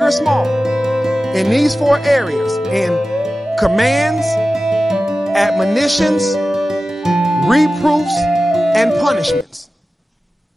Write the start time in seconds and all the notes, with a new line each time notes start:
Already playing: E3 E4 E5
0.08 B3 D5
0.26 A2 C5
0.45 C4
0.65 E4
0.84 C4
1.04 E4
1.24 C4
1.45 A2
1.65 C4
1.86 E4
2.05 C4
2.26 E4 A4
2.45 C4
2.65 A2 C5
2.85 A3
3.04 E4 D5
3.25 A3
3.47 E5
3.62 A3
3.78 A2
3.83 F5
3.98 A3
4.18 E4 E5
4.37 A3
4.55 E4 E5
4.72 A3
4.90 G3 D5
5.08 D4
5.26 G4 E5
5.44 D4
5.62 G4 D5
5.80 D4
5.98 G3 B4
6.03 C5
6.12 B4
6.17 D4
6.34 G4 D5
6.54 D4
6.70 G4
6.89 D4
7.04 F3 A5
7.25 D4
7.42 F4
7.61 D4
7.80 F4
7.99 D4
8.05 G5
8.14 F3 F5
8.35 D4
8.51 F4 E5
8.72 D4
8.90 F4 D5
9.11 D4
9.28 E3 B4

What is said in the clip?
or small. In these four areas, in commands, admonitions, reproofs, and punishments.